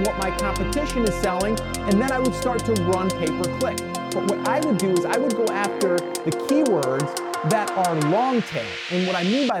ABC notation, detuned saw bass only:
X:1
M:4/4
L:1/8
Q:1/4=177
K:Fm
V:1 name="Detuned saw bass" clef=bass
A,,,4 F,,,3 z | F,,,2 F,,,2 A,,,4- | A,,,4 F,,,4 | F,,,2 F,,,2 A,,,4- |
A,,,4 F,,,3 z | F,,,2 F,,,2 A,,,4 | z8 |]